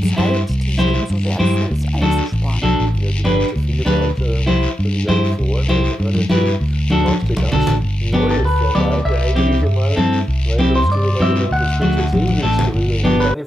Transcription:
Already playing: fingered electric bass G2
0.02 high conga
0.17 fingered electric bass G2, clean electric guitar E4 G4 C5, high conga, short guiro
0.34 short guiro
0.49 fingered electric bass C2, long guiro
0.78 clean electric guitar E4 G4 C5, high conga, short guiro
0.94 short guiro
1.10 fingered electric bass G2, long guiro
1.39 fingered electric bass G2, clean electric guitar E4 G4 C5, high conga, short guiro
1.56 short guiro
1.71 fingered electric bass D2, long guiro
2.01 clean electric guitar D4 F#4 A4, high conga, short guiro
2.18 short guiro
2.32 fingered electric bass A1, long guiro
2.62 fingered electric bass B1, clean electric guitar D4 F#4 A4, high conga, short guiro
2.79 fingered electric bass A1, short guiro
2.94 fingered electric bass G1, long guiro
3.24 clean electric guitar D4 G4 B4, high conga, short guiro
3.40 short guiro
3.56 fingered electric bass D2, long guiro
3.85 fingered electric bass D2, clean electric guitar D4 G4 B4, high conga, short guiro
4.01 short guiro
4.17 fingered electric bass C2, long guiro
4.46 clean electric guitar E4 G4 C5, high conga, short guiro
4.63 short guiro
4.78 fingered electric bass G2, long guiro
5.08 fingered electric bass G2, clean electric guitar E4 G4 C5, high conga, short guiro
5.24 short guiro
5.39 fingered electric bass C2, long guiro
5.68 clean electric guitar E4 G4 C5, high conga, short guiro
5.84 short guiro
6.00 fingered electric bass G2, long guiro
6.14 high conga
6.29 fingered electric bass G2, clean electric guitar E4 G4 B4, high conga, short guiro
6.46 short guiro
6.61 fingered electric bass D2, long guiro
6.90 clean electric guitar D4 F#4 A4, high conga, short guiro
7.06 high conga, short guiro
7.22 fingered electric bass A1, long guiro
7.37 fingered electric bass C2, high conga
7.52 fingered electric bass B1, clean electric guitar D4 F#4 A4, low conga, short guiro
7.67 fingered electric bass A1, low conga, short guiro
7.82 fingered electric bass G1, long guiro
8.12 clean electric guitar B3 D4 G4, high conga, short guiro
8.29 clean electric guitar A4, short guiro
8.44 fingered electric bass D2, clean electric guitar B4, long guiro
8.74 fingered electric bass D2, clean electric guitar B3 D4 G4 D5, high conga, short guiro
8.91 short guiro
9.05 fingered electric bass C2, clean electric guitar E5, long guiro
9.35 clean electric guitar C4 E4 G4, high conga, short guiro
9.52 short guiro
9.67 fingered electric bass G2, long guiro
9.96 fingered electric bass G2, clean electric guitar C4 E4 A4, high conga, short guiro
10.13 short guiro
10.28 fingered electric bass C2, long guiro
10.58 clean electric guitar C4 E4 G4, high conga, short guiro
10.74 clean electric guitar C5, short guiro
10.89 fingered electric bass G2, clean electric guitar D5, long guiro
11.20 fingered electric bass G2, clean electric guitar C4 E4 G4 E5, high conga, short guiro
11.36 short guiro
11.51 fingered electric bass D2, clean electric guitar F#5, long guiro
11.81 clean electric guitar A3 D4 F#4, high conga, short guiro
11.97 short guiro
12.12 fingered electric bass A1, high conga, long guiro
12.28 high conga
12.42 fingered electric bass A1, clean electric guitar A3 D4 A4, short guiro
12.58 low conga, short guiro
12.74 fingered electric bass G1, long guiro
13.03 clean electric guitar B3 D4 G4, high conga, short guiro
13.20 clean electric guitar B4, short guiro

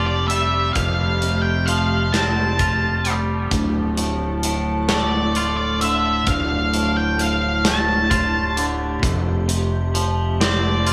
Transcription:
Already playing: fingered electric bass F1, clean electric guitar F2 C3 F3 A3 C4 F4, ambient pad F3 A3 C4 G4
0.07 lead electric guitar D5
0.28 clean electric guitar G3, lead electric guitar E5, closed hi-hat
0.73 fingered electric bass F1, clean electric guitar F2, lead electric guitar F5, kick, closed hi-hat
1.22 clean electric guitar C3, closed hi-hat
1.42 lead electric guitar G5
1.66 clean electric guitar F3, lead electric guitar F5, closed hi-hat
2.13 clean electric guitar C4, lead electric guitar A5, snare, closed hi-hat
2.59 clean electric guitar F4, kick, closed hi-hat
3.05 clean electric guitar G3, closed hi-hat
3.51 fingered electric bass D1, clean electric guitar D2, ambient pad D4 A4, kick, closed hi-hat
3.97 clean electric guitar A2, closed hi-hat
4.43 clean electric guitar A2, closed hi-hat
4.89 clean electric guitar A3, lead electric guitar D5, snare, closed hi-hat
5.35 clean electric guitar F4, closed hi-hat
5.57 lead electric guitar D5
5.81 clean electric guitar D3, lead electric guitar E5, closed hi-hat
6.27 fingered electric bass D1, clean electric guitar D2, ambient pad G4, lead electric guitar F5, kick, closed hi-hat
6.74 clean electric guitar A2, closed hi-hat
6.97 lead electric guitar G5
7.18 clean electric guitar A2, lead electric guitar F5, closed hi-hat
7.64 clean electric guitar A3, lead electric guitar A5, snare, closed hi-hat
8.10 clean electric guitar F4, kick, closed hi-hat
8.57 clean electric guitar D3, closed hi-hat
9.02 fingered electric bass F1, clean electric guitar F2, ambient pad F3 A3 C4, kick, closed hi-hat
9.48 clean electric guitar C3, closed hi-hat
9.94 clean electric guitar F3, closed hi-hat
10.40 clean electric guitar C4, lead electric guitar D5, snare, closed hi-hat
10.87 clean electric guitar F4, closed hi-hat

